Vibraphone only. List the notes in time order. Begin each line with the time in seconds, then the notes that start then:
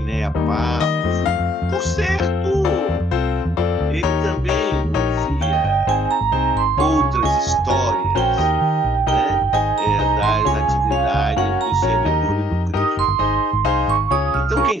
5.42 G5
5.89 G#5
6.11 A#5
6.57 C6
6.80 C#6
7.25 G#5
7.71 A#5
8.18 G5
9.08 G5
9.55 G#5
9.78 A#5
10.23 C6
10.47 G#5
10.92 F5
11.38 F#5
11.61 A#5
12.77 D#6
12.99 C6
13.89 C#6
14.12 D#6
14.34 F6
14.57 C#6